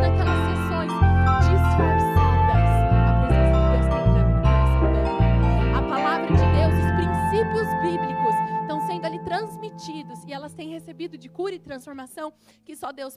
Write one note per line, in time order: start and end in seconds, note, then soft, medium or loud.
0.00 0.79 F1 medium
0.00 0.25 A3 medium
0.00 0.25 C4 medium
0.00 0.26 E4 medium
0.00 1.11 E4 medium
0.00 1.11 G4 medium
0.00 0.26 A4 medium
0.00 1.12 A4 medium
0.00 1.12 C5 medium
0.00 0.11 E5 medium
0.25 1.39 F3 medium
0.25 1.38 A3 medium
0.25 1.40 C4 medium
0.25 2.18 E4 medium
0.25 1.41 A4 medium
0.25 0.63 C6 medium
0.25 0.62 F6 medium
0.89 1.03 A#5 medium
0.89 1.02 D6 medium
1.02 1.32 F1 medium
1.02 1.42 G5 loud
1.26 1.41 C6 medium
1.26 1.40 E6 medium
1.39 2.00 E1 medium
1.39 2.15 A3 soft
1.39 2.16 C4 medium
1.39 2.17 A4 medium
1.39 1.78 F5 medium
1.64 1.78 A5 medium
1.64 1.78 C6 medium
1.78 2.89 E3 medium
1.78 2.89 G4 medium
1.78 2.89 A4 medium
1.78 2.90 C5 medium
1.78 2.56 A5 loud
2.16 2.46 F1 medium
2.16 2.54 C4 medium
2.16 2.55 E4 medium
2.16 2.56 A4 medium
2.16 2.74 A#4 medium
2.16 2.73 D6 medium
2.53 2.84 A1 medium
2.53 2.90 A3 medium
2.53 2.92 C4 medium
2.53 3.32 F5 loud
2.58 2.94 A4 medium
2.91 3.22 A#1 medium
2.91 3.30 A3 medium
2.91 3.30 C4 medium
2.96 3.32 A4 medium
3.29 3.91 C2 medium
3.29 4.44 C3 medium
3.29 4.50 E3 medium
3.29 4.42 G3 medium
3.29 4.45 C4 medium
3.29 4.41 E4 medium
3.29 4.46 E4 medium
3.29 4.41 G4 medium
3.29 4.41 A#4 medium
3.29 4.45 A#4 medium
3.29 4.42 D5 medium
3.29 5.58 E5 medium
3.53 3.68 C6 medium
3.53 3.67 E6 medium
3.91 4.06 A#5 medium
3.91 4.05 D6 medium
4.06 4.36 A#1 medium
4.43 5.05 C2 medium
4.43 5.18 G3 medium
4.43 5.20 C4 medium
4.43 5.21 E4 medium
4.43 5.21 A#4 medium
4.43 4.81 A5 medium
4.43 4.80 C6 medium
4.81 5.93 E4 medium
4.81 5.93 G4 medium
4.81 5.93 A#4 medium
4.81 4.91 D#5 medium
4.90 5.97 E5 medium
5.05 5.20 G5 medium
5.05 5.19 A#5 medium
5.19 5.81 A#1 medium
5.19 5.56 G3 medium
5.19 5.58 C4 medium
5.19 5.59 E4 medium
5.19 5.59 A#4 medium
5.43 5.58 F5 soft
5.43 5.57 A5 medium
5.58 5.94 G3 medium
5.58 5.95 C4 medium
5.58 5.96 E4 medium
5.58 5.98 A#4 medium
5.95 6.34 G3 medium
5.95 6.34 C4 medium
5.95 6.35 E4 medium
5.95 6.35 A#4 medium
5.95 6.19 E5 medium
5.95 6.18 G5 medium
6.29 10.35 E3 medium
6.29 10.41 F3 medium
6.29 10.39 G4 medium
6.34 10.40 F1 medium
6.34 10.45 A3 medium
6.34 10.47 C4 medium
6.34 10.42 A4 medium
6.34 8.59 F5 medium
6.34 10.14 A5 medium
6.39 10.53 A4 medium
6.39 10.45 C5 medium